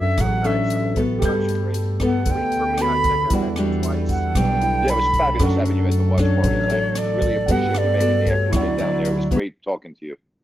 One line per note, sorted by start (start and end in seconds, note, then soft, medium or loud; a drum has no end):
0.00 0.14 F#2 loud
0.00 0.16 F#3 medium
0.00 0.18 C#4 medium
0.00 0.19 D4 medium
0.00 0.19 A4 medium
0.00 1.19 A4 soft
0.00 1.20 C#5 soft
0.00 0.22 E5 medium
0.00 1.20 F#5 soft
0.18 1.19 A1 medium
0.18 1.21 F#3 soft
0.18 0.48 F#5 medium
0.18 kick medium
0.18 cross-stick medium
0.18 closed hi-hat soft
0.44 0.93 C#4 medium
0.44 0.93 D4 medium
0.44 0.93 A4 medium
0.44 0.98 E5 medium
0.44 closed hi-hat soft
0.70 closed hi-hat soft
0.96 1.97 B3 medium
0.96 1.97 F#4 medium
0.96 1.97 A4 medium
0.96 kick medium
0.96 closed hi-hat soft
1.19 2.23 G2 loud
1.19 3.29 B2 medium
1.19 3.29 A3 medium
1.19 3.26 G4 medium
1.19 3.27 A4 medium
1.19 8.49 A4 medium
1.19 kick soft
1.19 cross-stick medium
1.19 closed hi-hat soft
1.23 2.25 G3 medium
1.23 3.28 B4 soft
1.23 3.29 G6 medium
1.49 closed hi-hat soft
1.74 closed hi-hat soft
2.00 2.76 B3 medium
2.00 2.76 A4 medium
2.00 kick soft
2.00 cross-stick soft
2.00 closed hi-hat soft
2.05 2.33 F#5 medium
2.26 3.27 D2 medium
2.26 3.29 D3 medium
2.26 kick medium
2.26 closed hi-hat soft
2.31 2.83 G5 medium
2.52 closed hi-hat soft
2.78 3.15 B3 medium
2.78 3.15 F#4 medium
2.78 3.15 A4 medium
2.78 cross-stick medium
2.78 closed hi-hat soft
2.82 3.33 B5 loud
3.04 kick medium
3.04 closed hi-hat soft
3.29 4.32 E2 loud
3.29 7.44 D3 medium
3.29 4.34 E3 medium
3.29 5.38 G3 medium
3.29 3.48 G3 medium
3.29 4.58 E4 soft
3.29 4.60 D5 soft
3.29 kick medium
3.29 closed hi-hat soft
3.33 3.48 D4 medium
3.33 3.48 F#4 medium
3.33 4.61 F#5 medium
3.56 4.32 G3 medium
3.56 4.33 D4 medium
3.56 4.33 F#4 medium
3.56 cross-stick medium
3.56 closed hi-hat soft
3.83 closed hi-hat soft
4.09 4.38 F#5 medium
4.09 kick soft
4.09 closed hi-hat soft
4.35 5.36 B1 medium
4.35 5.38 B2 soft
4.35 5.06 G3 medium
4.35 5.06 D4 medium
4.35 4.91 G5 medium
4.35 kick medium
4.35 cross-stick medium
4.35 closed hi-hat soft
4.61 5.40 E4 soft
4.61 5.41 D5 soft
4.61 5.41 G5 soft
4.61 closed hi-hat soft
4.88 5.41 B5 medium
4.88 closed hi-hat soft
5.14 kick medium
5.14 closed hi-hat soft
5.39 6.40 F#2 loud
5.39 6.42 F#3 medium
5.39 7.47 A3 medium
5.39 5.92 C#4 medium
5.39 5.92 D4 medium
5.39 7.44 A4 soft
5.39 5.92 A4 medium
5.39 7.45 C#6 soft
5.39 kick medium
5.39 cross-stick medium
5.39 closed hi-hat soft
5.43 7.45 F#5 medium
5.65 closed hi-hat soft
5.91 closed hi-hat soft
6.18 6.67 C#4 medium
6.18 6.67 D4 medium
6.18 6.67 A4 medium
6.18 6.99 C#5 medium
6.18 kick soft
6.18 cross-stick soft
6.18 closed hi-hat soft
6.44 7.44 A1 medium
6.44 7.46 F#3 soft
6.44 kick medium
6.44 closed hi-hat soft
6.70 7.45 D4 medium
6.70 7.45 A4 medium
6.70 closed hi-hat soft
6.95 7.53 D5 medium
6.95 cross-stick medium
6.95 closed hi-hat soft
7.22 kick medium
7.22 closed hi-hat soft
7.46 8.49 G2 loud
7.46 8.52 B2 medium
7.46 8.50 G3 medium
7.46 8.52 A3 medium
7.46 7.82 B3 medium
7.46 7.83 F#4 medium
7.46 8.51 A4 soft
7.46 7.83 A4 medium
7.46 8.52 B4 soft
7.46 8.50 F#5 soft
7.46 kick soft
7.46 closed hi-hat soft
7.51 8.53 G4 soft
7.51 7.79 F#5 loud
7.74 8.32 D5 medium
7.74 cross-stick medium
7.74 closed hi-hat soft
8.00 8.51 B3 medium
8.00 8.51 F#4 medium
8.00 8.51 A4 medium
8.00 closed hi-hat soft
8.26 8.54 C#5 medium
8.26 kick soft
8.26 closed hi-hat soft
8.50 9.40 D2 medium
8.50 9.40 D3 soft
8.50 9.40 F#3 medium
8.50 8.75 F#3 soft
8.50 8.75 C#4 medium
8.50 9.40 E4 soft
8.50 9.40 E4 medium
8.50 9.40 C#6 soft
8.50 kick medium
8.50 cross-stick medium
8.50 closed hi-hat soft
8.54 9.40 D4 soft
8.54 8.75 E4 medium
8.54 9.28 D5 medium
8.54 9.40 F#5 medium
8.78 9.27 F#3 medium
8.78 9.28 E4 medium
8.78 closed hi-hat soft
9.05 closed hi-hat soft
9.31 9.40 F#3 medium
9.31 9.40 B3 medium
9.31 9.40 E4 medium
9.31 kick medium
9.31 closed hi-hat soft